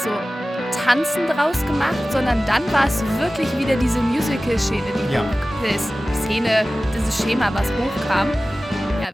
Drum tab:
CC |--------|--------|--------|--------|
HH |--------|oooooooo|oooooooo|oooooooo|
SD |--------|-oo---o-|--o---o-|--o---o-|
BD |--------|o---o--o|----o---|o---o---|

CC |--------|x-------|
HH |oooooooo|-ooooooo|
SD |--o---o-|--o---o-|
BD |o---oo--|o---o--o|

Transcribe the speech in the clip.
so Tanzen draus gemacht, sondern dann war es wirklich wieder diese Musical-Szene, die Ja. hoch. Äh, Szene, dieses Schema, was hochkam. Ja,